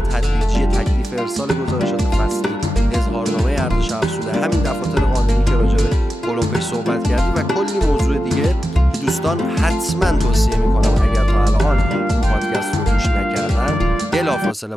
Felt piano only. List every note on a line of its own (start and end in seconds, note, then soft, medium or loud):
0.00 0.50 F3 medium
0.00 0.51 A3 medium
0.00 0.52 C4 medium
0.00 0.52 F4 loud
0.53 1.17 G3 medium
0.53 1.18 D4 medium
0.53 1.18 F4 loud
1.79 3.03 G3 loud
1.79 3.04 A#3 loud
1.79 3.04 D4 medium
1.79 3.05 F4 loud
3.06 4.30 G3 medium
3.06 4.30 A#3 medium
3.06 4.31 D4 medium
3.10 4.32 F4 medium
4.32 5.56 G3 loud
4.32 5.56 A#3 medium
4.32 5.57 D4 loud
4.36 5.58 F4 loud
5.58 6.82 F3 medium
5.58 6.84 C4 medium
5.58 6.83 A4 medium
5.63 6.84 F4 loud
6.85 8.09 F3 loud
6.85 8.09 A3 medium
6.85 8.10 C4 loud
6.85 8.11 F4 loud
8.11 9.35 F3 medium
8.11 9.36 A3 medium
8.11 9.36 C4 medium
8.15 9.37 F4 medium
9.38 9.99 F3 loud
9.38 9.99 A3 medium
9.38 10.00 C4 medium
9.38 10.00 F4 loud
10.01 10.15 F3 medium
10.01 10.15 A3 medium
10.01 10.15 C4 medium
10.01 10.16 D4 medium
10.64 10.79 F3 medium
10.64 10.79 A3 medium
10.64 10.79 C4 medium
10.64 10.80 F4 medium
10.81 11.87 G3 medium
10.81 11.88 A#3 medium
10.81 11.89 D4 medium
10.86 11.89 F4 loud
11.89 13.14 G3 loud
11.89 13.14 A#3 medium
11.89 13.15 D4 medium
11.93 13.16 F4 loud
13.16 14.40 G3 medium
13.16 14.41 A#3 medium
13.16 14.41 D4 medium
13.16 14.42 F4 loud
14.42 14.52 G3 loud
14.42 14.52 A#3 medium
14.42 14.52 D4 medium
14.42 14.52 F4 loud